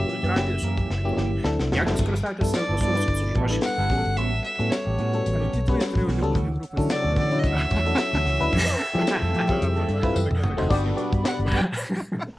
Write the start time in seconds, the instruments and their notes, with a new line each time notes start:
Already playing: fm electric piano F#3 A#3 C#4 E4 G4, fiddle E5
0.08 clean electric guitar E3 A#3 C#4 G4, closed hi-hat
0.22 fingered electric bass F#2, clean electric guitar E3 A#3 C#4 G4, closed hi-hat
0.35 fingered electric bass F#1, fm electric piano F#3 A#3 C#4 E4 G4, muted clean electric guitar stroke, snare
0.50 muted clean electric guitar stroke
0.62 fingered electric bass F#2, clean electric guitar E3 A#3 C#4 A#4, closed hi-hat
0.77 clean electric guitar E3 A#3 C#4 G4, kick, closed hi-hat
0.90 fingered electric bass F#1, muted clean electric guitar stroke, snare
1.04 clean electric guitar E3 A#3 C#4 G4, fm electric piano F#3 A#3 C#4 E4 G4
1.16 fingered electric bass G1, clean electric guitar E3 A#3 C#4 G4, fm electric piano F#3 A#3 C#4 E4 G4, snare
1.32 muted clean electric guitar stroke
1.43 fingered electric bass D2, fm electric piano F#3 C4 D4 E4 A4, snare
1.59 fingered electric bass C2, muted clean electric guitar stroke, snare
1.72 fingered electric bass E1, clean electric guitar E3 A3 C4 F#4, snare
1.85 fingered electric bass F#1, fm electric piano F#3 C4 D4 E4 A4, muted clean electric guitar stroke, snare
1.99 fingered electric bass G1, clean electric guitar G3 B3 E4 A4, kick, crash
2.14 muted clean electric guitar stroke
2.26 muted clean electric guitar stroke, closed hi-hat
2.40 fingered electric bass G2, fm electric piano G3 B3 D4 E4 A4, clean electric guitar G3 B3 E4 A4, kick, closed hi-hat
2.54 fiddle D5, muted clean electric guitar stroke, snare, closed hi-hat, tambourine
2.68 fingered electric bass G1, clean electric guitar G3 B3 E4 A4
2.80 fingered electric bass G2, clean electric guitar G3 B3 E4 A4, fiddle D5, kick, closed hi-hat
2.95 fm electric piano G3 B3 D4 E4 B4, muted clean electric guitar stroke, closed hi-hat
3.08 fingered electric bass G1, muted clean electric guitar stroke, kick, closed hi-hat
3.22 muted clean electric guitar stroke, closed hi-hat
3.35 fingered electric bass A1, clean electric guitar G3 B3 E4 A4, kick, closed hi-hat
3.49 fm electric piano G3 B3 D4 E4 A4, clean electric guitar G3 B3 E4 B4, closed hi-hat
3.61 fiddle F#5, muted clean electric guitar stroke, snare, closed hi-hat, tambourine
3.77 fingered electric bass G1, clean electric guitar G3 B3 E4 A4
3.89 fingered electric bass A1, clean electric guitar G3 B3 C#4 F#4, fm electric piano G3 B3 C#4 F#4 G#4, kick, snare, open hi-hat
3.98 fm electric piano A4
4.04 fingered electric bass G1, muted clean electric guitar stroke, closed hi-hat
4.16 fingered electric bass A1, clean electric guitar G3 B3 C#4 F#4, fiddle E5, closed hi-hat
4.31 muted clean electric guitar stroke
4.44 fiddle E5, muted clean electric guitar stroke, closed hi-hat
4.58 fingered electric bass A2, fm electric piano G3 B3 C#4 F#4 A4, clean electric guitar G3 B3 C#4 F#4, closed hi-hat
4.70 fiddle C#5, muted clean electric guitar stroke, snare, closed hi-hat, tambourine
4.86 fingered electric bass A1, clean electric guitar G3 B3 C#4 G4
4.98 fingered electric bass A2, clean electric guitar G3 B3 C#4 F#4, closed hi-hat
5.13 fm electric piano G3 B3 C#4 F#4 A4, muted clean electric guitar stroke, closed hi-hat
5.26 fingered electric bass A1, muted clean electric guitar stroke, closed hi-hat
5.40 clean electric guitar G3 B3 C#4 G4
5.53 fingered electric bass B1, muted clean electric guitar stroke, closed hi-hat
5.68 fm electric piano G3 B3 C#4 F#4 B4, muted clean electric guitar stroke, kick, closed hi-hat
5.80 muted clean electric guitar stroke, snare, closed hi-hat, tambourine
5.95 fingered electric bass A1, muted clean electric guitar stroke, kick, snare
6.07 fingered electric bass B1, clean electric guitar G3 B3 C#4 F#4, snare, open hi-hat
6.21 fingered electric bass C#2, fm electric piano G3 B3 C#4 F#4 A4, muted clean electric guitar stroke, closed hi-hat
6.34 fingered electric bass D2, clean electric guitar E3 A3 C#4 F#4, analog synth pad C#5 F#5 E6, kick, closed hi-hat
6.49 muted clean electric guitar stroke
6.61 muted clean electric guitar stroke, closed hi-hat
6.76 fingered electric bass D3, clean electric guitar E3 A3 C#4 F#4, fm electric piano F#3 C#4 D4 E4 A4, kick, closed hi-hat
6.89 fiddle D5, muted clean electric guitar stroke, snare, closed hi-hat, tambourine
7.04 fingered electric bass D2, clean electric guitar E3 A3 C#4 F#4
7.16 fingered electric bass D3, clean electric guitar E3 A3 C#4 F#4, fiddle D5, kick, closed hi-hat
7.31 fm electric piano F#3 C#4 D4 E4 F#4, muted clean electric guitar stroke, closed hi-hat
7.39 fiddle D#5
7.44 fingered electric bass D2, fiddle E5, muted clean electric guitar stroke, kick, closed hi-hat
7.58 muted clean electric guitar stroke
7.70 fingered electric bass E2, clean electric guitar E3 A3 C#4 F#4, kick, closed hi-hat
7.85 clean electric guitar E3 A3 C#4 A4, fm electric piano F#3 C#4 D4 E4 A4, closed hi-hat
7.97 muted clean electric guitar stroke, snare, closed hi-hat, tambourine
8.11 fingered electric bass D2, clean electric guitar E3 A3 C#4 F#4, snare
8.24 fingered electric bass C#2, clean electric guitar E3 A3 C#4 F#4, snare, open hi-hat
8.39 fingered electric bass D2, fm electric piano F#3 C#4 D4 E4 B4, muted clean electric guitar stroke, closed hi-hat
8.52 fingered electric bass F2, clean electric guitar E3 A3 C4 G4, analog synth pad A4 G5, kick, closed hi-hat
8.67 muted clean electric guitar stroke
8.80 muted clean electric guitar stroke, closed hi-hat
8.93 clean electric guitar E3 A3 C4 G4, fingered electric bass F3, fm electric piano G3 C4 E4 F4 G#4, closed hi-hat
9.01 fm electric piano A4
9.07 muted clean electric guitar stroke, snare, closed hi-hat, tambourine
9.22 fingered electric bass F2, clean electric guitar E3 A3 C4 A4, closed hi-hat
9.34 clean electric guitar E3 A3 C4 G4, fingered electric bass F3, closed hi-hat
9.48 fm electric piano G3 C4 E4 F4 G4, muted clean electric guitar stroke, kick, closed hi-hat
9.62 fingered electric bass F2, muted clean electric guitar stroke, closed hi-hat
9.76 clean electric guitar E3 A3 C4 A4, closed hi-hat
9.88 fingered electric bass G2, muted clean electric guitar stroke, closed hi-hat
10.03 fm electric piano G3 C4 E4 F4 B4, kick, closed hi-hat
10.16 fingered electric bass F#2, analog synth pad F#5 D#6, muted clean electric guitar stroke, high tom, tambourine
10.31 fingered electric bass F2, muted clean electric guitar stroke, mid tom
10.43 fingered electric bass F#1, clean electric guitar D#3 A3 C4 F#4, mid tom
10.57 fingered electric bass F1, fm electric piano A3 C4 D#4 F#4 C5, muted clean electric guitar stroke, floor tom
10.69 fingered electric bass G1, analog synth pad G3 D5 B5, horn section G3 F#4 B4, fm electric piano B3 D4 F#4 G4 D5, muted clean electric guitar stroke, kick, crash
10.84 clean electric guitar F#3 B3 D4 A4
10.96 clean electric guitar F#3 B3 D4 F#4, fm electric piano B3 D4 F#4 G4 D5, closed hi-hat
11.12 fingered electric bass G2, muted clean electric guitar stroke, kick, closed hi-hat
11.23 fm electric piano B3 D4 G4 D5, fiddle F#5, snare, tambourine
11.39 fingered electric bass G1, muted clean electric guitar stroke, closed hi-hat
11.51 fingered electric bass G2, clean electric guitar F#3 B3 D4 F#4, horn section G3 F#4 B4, fiddle G5, kick, closed hi-hat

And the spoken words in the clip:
будуть раді, все буде прикольно. Як ви скористаєтеся ресурсом, це вже ваші питання. А які твої три улюблені групи з цього лейблу? Це красивий заход.